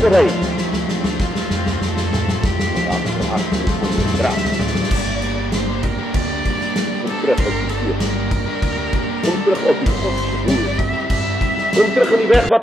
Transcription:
Already playing: F2 F3 C4 F4 C5 A5 C6
0.03 F3 A3 C4 F4
0.11 F3 A3 C4 F4, snare
0.19 F3 A3 C4 F4
0.26 C3 F3 A3 C4 F4, snare
0.33 F3 A3 C4 F4
0.41 F3 A3 C4 F4, snare, floor tom
0.49 F3 A3 C4 F4
0.56 F3 A3 C4 E4 F4, snare
0.64 F3 A3 C4 F4
0.73 F3 A3 C4 F4, snare, floor tom
0.79 F3 A3 C4 F4
0.88 F3 A3 C4 D4 F4, snare
0.95 F3 A3 C4 F4
1.03 F3 A3 C4 F4, snare, floor tom
1.11 F3 A3 C4 F4
1.19 F3 A3 C4 F4, kick, snare, floor tom
1.26 F3 A3 C4 F4
1.34 F3 A3 C4 F4, snare
1.42 F3 A3 C4 F4
1.49 F2 F3 A3 C4 F4, snare
1.57 F3 A3 C4 F4
1.65 F3 A3 C4 F4, snare, floor tom
1.72 F3 A3 C4 F4
1.80 F2 F3 A3 C4 F4, snare
1.85 F3 A3 C4 F4 A4
1.96 F3 A3 C4 F4, snare
2.03 F3 A3 C4 F4
2.10 F3 A3 C4 F4, snare, floor tom, mid tom
2.19 F3 A3 C4 F4
2.26 F3 A3 C4 F4, snare, mid tom
2.35 F3 A3 C4 F4
2.43 F2 F3 A3 C4 F4 G4, kick, snare, floor tom
2.50 F3 A3 C4 F4
2.58 F3 A3 C4 F4, snare
2.65 F3 A3 C4 F4
2.73 C3 F3 A3 C4 F4, snare, floor tom
2.81 F3 A3 C4 F4
2.88 F3 A3 C4 F4, snare, floor tom
2.97 F3 A3 C4 F4
3.04 F3 A3 C4 F4, snare, mid tom
3.12 F3 A3 C4 F4
3.20 F3 A3 C4 F4, snare, floor tom
3.28 F3 A3 C4 F4
3.36 F3 A3 C4 E4 F4, snare
3.43 F3 A3 C4 F4
3.52 F3 A3 C4 F4, snare, floor tom
3.58 F3 A3 C4 F4
3.66 F3 A3 C4 F4 A4, kick, snare, floor tom
3.75 F3 A3 C4 F4
3.82 F3 A3 C4 F4, snare, floor tom
3.90 F3 A3 C4 F4, snare
3.98 F2 F3 A3 C4 F4, kick, snare, mid tom
4.06 F3 A3 C4 F4, snare
4.13 F3 A3 C4 F4, snare, floor tom
4.20 F3 A3 C4 F4, snare
4.28 D2 F3 A3 C4 F4 E5, snare
4.37 F3 A3 C4 F4, snare
4.45 F3 A3 C4 F4, snare, floor tom
4.52 F3 A3 C4 F4, snare
4.59 F3 A3 C4 F4 D5, snare, floor tom, mid tom
4.67 F3 A3 C4 F4, snare
4.75 F3 A3 C4 F4, snare, mid tom
4.82 F3 A3 C4 F4, snare
4.90 G1 G3 A#3 D4 G4 A5 D6, kick, crash
5.21 G3 A#3 D4 G4, crash
5.37 A#3 D4 G4
5.51 G3 A#3 D4 G4 C5, snare, crash
5.68 A#3 D4 G4
5.83 G3 A#3 D4 G4 A#4, muted distorted electric guitar stroke, kick, crash
5.99 A#3 D4 G4
6.14 D2 D5, kick, crash
6.30 A#3 D4 G4
6.44 G3 A#3 D4 G4, kick, crash
6.49 G4
6.60 A#3 D4 G4, snare
6.64 A#3
6.76 G3 A#3 D4 G4, snare, crash
6.91 A#3 D4 G4
7.06 G3 A#3 D4 G4 A4, crash
7.22 A#3 D4 G4
7.37 G1 G3 A#3 D4 G4 A#4 C6, kick, crash
7.68 G3 A#3 D4 G4 A4, crash
7.83 A#3 D4 G4
7.99 G3 A#3 D4 G4 A#4, snare, crash
8.15 A#3 D4 G4
8.30 G3 A#3 D4 G4, muted distorted electric guitar stroke, kick, crash
8.46 A#3 D4 G4
8.62 D2, kick, crash
8.77 A#3 D4 G4
8.93 G3 A#3 D4 G4, kick, crash
9.08 A#3 D4 G4
9.23 G3 A#3 D4 G4 A4, snare, crash
9.40 A#3 D4 G4
9.54 G3 A#3 D4 G4 A#4, crash
9.71 A#3 D4 G4
9.85 G1 G3 C4 E4 G4 C5 E5 E6, kick, crash
10.17 G3 C4 E4 G4, crash
10.32 C4 E4 G4
10.47 G3 C4 E4 G4 D5, snare, crash
10.63 C4 E4 G4
10.78 G3 C4 E4 G4 E5, muted distorted electric guitar stroke, kick, crash
10.93 C4 E4 G4
11.10 G2 E5, kick, crash
11.24 C4 E4 G4
11.40 G3 C4 E4 G4, kick, crash
11.55 C4 E4 G4, snare
11.70 G3 C4 E4 G4, snare, crash
11.74 E4 G4
11.86 C4 E4 G4
12.00 G3 C4 E4 G4, crash
12.05 E4 G4
12.17 C4 E4 G4
12.33 G1 D3 F3 A3 D4 F4 A4 F5 D6, kick, crash

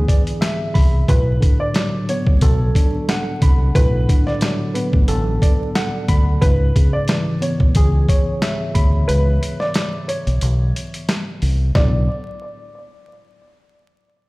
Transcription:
Already playing: G#2 D3 E3 B3 G#4 B4
0.08 D5, kick, closed hi-hat
0.27 closed hi-hat
0.41 E5, snare, closed hi-hat
0.74 C2 B5, kick, open hi-hat
1.08 B1 A2 B4, kick, closed hi-hat
1.40 D3, kick, closed hi-hat
1.60 D5
1.74 F#3, snare, closed hi-hat
2.09 B3 C#5, closed hi-hat
2.27 A1, kick
2.41 B1 A4, kick, closed hi-hat
2.75 D4, kick, closed hi-hat
3.09 F#5, snare, closed hi-hat
3.42 C2 B5, kick, closed hi-hat
3.75 B1 A2 B4, kick, closed hi-hat
4.09 D3, kick, closed hi-hat
4.27 D5, snare
4.41 F#3, snare, closed hi-hat
4.74 B3 B4, closed hi-hat
4.93 A1, kick
5.08 A1 A4, closed hi-hat
5.42 D5, kick, closed hi-hat
5.75 F#5, snare, closed hi-hat
6.08 D2 B5, kick, closed hi-hat
6.41 C#2 G#2 B4, kick, closed hi-hat
6.76 C#3, kick, closed hi-hat
6.93 D5
7.08 E3, snare, closed hi-hat
7.41 B3 C#5, closed hi-hat
7.60 B1, kick
7.75 C#2 G#4, kick, closed hi-hat
8.09 C#5, kick, closed hi-hat
8.42 E5, snare, closed hi-hat
8.75 D2 B5, kick, closed hi-hat
9.08 C#2 B4, closed hi-hat
9.43 closed hi-hat
9.60 D5, snare
9.74 snare, closed hi-hat
10.08 C#5, closed hi-hat
10.27 B1, closed hi-hat
10.41 B1, closed hi-hat
10.76 closed hi-hat
10.94 closed hi-hat
11.09 snare, closed hi-hat
11.42 C2, open hi-hat
11.75 B1 A2 D3 F#3 B3 D5, kick, snare

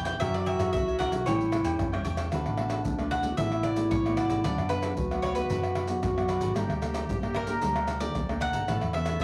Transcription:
Already playing: F2 B2 D4 G4 B4
0.05 E4 G4 B4 D5 G5, pandeiro, tamborim, maracas
0.20 F#2 F#3 C#4 E4 F#4 A#4 C#5 E5, pandeiro, tamborim, low agogo, maracas, surdo
0.34 D5, pandeiro, tamborim, maracas
0.46 F#4 A#4 C#5 E5, pandeiro, low agogo
0.59 F#2 C#4 E4 F#4 A#4 C#5 E5, pandeiro, tamborim, maracas
0.73 C#2 C#3 E5, pandeiro, maracas, surdo
0.87 A#4 C#5 E5, pandeiro, maracas
0.99 C#4 E4 F#4 A#4 C#5 E5 F#5, pandeiro, tamborim, high agogo, maracas
1.11 B1 A#4 C#5 E5, pandeiro, maracas
1.26 A1 A2 G3 C#4 E4 G4 A4 C#5 G5, pandeiro, low agogo, maracas, surdo
1.41 G3 C#4 E4, pandeiro, maracas
1.51 G3 C#4 E4 G4 A4 C#5 G5, pandeiro, tamborim, maracas
1.64 E2 A4 C#5 G5, pandeiro, low agogo, maracas
1.79 F#2 E3, pandeiro, tamborim, maracas, surdo
1.92 G3 C#4 E4 A4 C#5 G5, pandeiro, tamborim, high agogo, maracas
2.05 E2 G4 A4 C#5 G5, pandeiro, high agogo, maracas
2.17 G4 A4 C#5 G5, pandeiro, tamborim, maracas
2.32 D2 D3 A3 B3 D4 F#4 A4 B4 D5, pandeiro, tamborim, maracas, surdo
2.46 A1, pandeiro, tamborim, maracas
2.57 A3 B3 F#4 A4 B4 D5, pandeiro, tamborim
2.70 F#4 A4 B4 D5, pandeiro, tamborim, maracas
2.85 D2 A2, pandeiro, maracas, surdo
2.99 A3 B3 F#4 A4 B4 D5, pandeiro, tamborim, maracas
3.10 F#4 A4 B4 D5 F#5, pandeiro, tamborim
3.23 A3 B3 F#4 A4 B4 D5, pandeiro, maracas
3.31 F#4
3.37 A1 D3 A3 B3 E4 F#4 A4 B4 D5 E5, pandeiro, maracas, surdo
3.52 pandeiro, tamborim, maracas
3.63 F#4 A4 B4 D5, pandeiro, tamborim, maracas
3.76 A3 B3 F#4 A4 B4 D5, pandeiro, maracas
3.91 A1 A2 C#5, pandeiro, tamborim, maracas, surdo
4.05 A3 B3 F#4 A4 B4 D5, pandeiro, tamborim, maracas
4.16 F#4 A4 B4 D5, pandeiro, tamborim, maracas
4.29 A1 F#4 A4 B4 D5, pandeiro, maracas
4.44 D2 D3 F#3 B3 D4 F#4 B4 D5 F#5, pandeiro, tamborim, maracas, surdo
4.58 F#2, pandeiro, tamborim, maracas
4.69 F#3 B3 D4 F#4 B4 D5 F#5, pandeiro, tamborim, maracas
4.83 D4 B4 D5 F#5, pandeiro, tamborim, maracas
4.97 D2 D3 F#4, pandeiro, maracas, surdo
5.11 F#3 B3 F#4 B4 D5 F#5, pandeiro, tamborim, maracas
5.22 D4 B4 C#5 D5 F#5, pandeiro, tamborim
5.35 F#3 B3 F#4 B4 D5 F#5, pandeiro, maracas
5.50 F#2 D3 F#3 B3 D4 F#4 B4 D5 F#5, pandeiro, maracas, surdo
5.63 pandeiro, tamborim, maracas
5.75 D4 B4 D5 F#5, pandeiro, tamborim
5.88 F#3 B3 F#4 B4 D5 F#5, pandeiro, maracas
6.02 F#2 D3 F#4, pandeiro, tamborim, maracas, surdo
6.16 F#3 B3 F#4 B4 D5 F#5, pandeiro, tamborim, maracas
6.29 D4 B4 D5 F#5, pandeiro, tamborim, maracas
6.40 G#1 D4 B4 D5 F#5, pandeiro, maracas
6.55 G1 G3 A#3 D4 G4 A4 D5 G5 A#5, pandeiro, tamborim, maracas, surdo
6.69 D2, pandeiro, tamborim, maracas
6.81 A#3 D4 A4 D5 G5 A#5, pandeiro, tamborim, maracas
6.94 A4 D5 G5 A#5, pandeiro, tamborim, maracas
7.08 G1 D3, pandeiro, maracas, surdo
7.22 A#3 D4 A4 D5 G5 A#5, pandeiro, tamborim, maracas
7.33 A4 A#4 D5 G5 A#5, pandeiro, tamborim
7.47 A#3 D4 A4 D5 G5 A#5, pandeiro, maracas
7.61 D2 G3 A#3 D4 A4 D5 G5 A#5, pandeiro, maracas, surdo
7.76 pandeiro, tamborim, maracas
7.88 A4 D5 G5 A#5, pandeiro, tamborim, maracas
7.99 A#3 D4 A4 D5 G5 A#5, pandeiro, maracas
8.15 D2 D3, pandeiro, tamborim, maracas, surdo
8.29 A#3 D4 A4 D5 G5 A#5, pandeiro, tamborim, maracas
8.40 A4 D5 F#5 G5 A#5, pandeiro, tamborim, maracas
8.53 G1 A4 D5 G5 A#5, pandeiro, maracas
8.68 A1 A2 E3 B3 C#4 A4 B4 C#5 A5, pandeiro, tamborim, maracas, surdo
8.81 E2, pandeiro, tamborim, maracas
8.93 E3 B3 C#4 A4 B4 C#5 E5 A5, pandeiro, tamborim
9.06 A4 B4 C#5 A5, pandeiro, tamborim, maracas
9.20 pandeiro, maracas, surdo

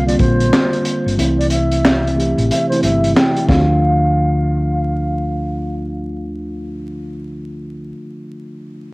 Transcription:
Already playing: C2 D3 G3 A#3 C4 F4
0.06 D3 G3 A#3 C4 F4 D5, closed hi-hat
0.19 A#1 C5, kick, closed hi-hat
0.40 closed hi-hat
0.53 snare, clap
0.73 closed hi-hat
0.85 closed hi-hat
1.06 G1, closed hi-hat
1.16 C2 C3 E3 A3 C4 E4, closed hi-hat
1.38 D5, closed hi-hat
1.50 E5, closed hi-hat
1.71 closed hi-hat
1.85 snare, clap
2.07 closed hi-hat
2.15 C3 E3 A3 C4 G4
2.20 closed hi-hat
2.38 A1, closed hi-hat
2.50 E5, closed hi-hat
2.69 C3 E3 A3 C4 E4 C5, closed hi-hat
2.83 G1 E5, closed hi-hat
3.04 closed hi-hat
3.17 G5, snare, clap
3.36 closed hi-hat
3.43 D3 F3
3.49 D2 A3 D4 F5, kick, snare
3.54 F4

